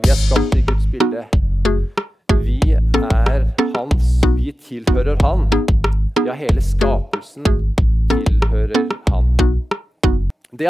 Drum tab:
CC |x---------------|----------------|----------------|----------------|
SD |--r-r-r-----r---|--r-r-rr--------|--r-r-r-----r---|--r-r--r----r---|
BD |o--o----o-----o-|o--o----o-o---o-|o--o----o-----o-|o--o----o-o---o-|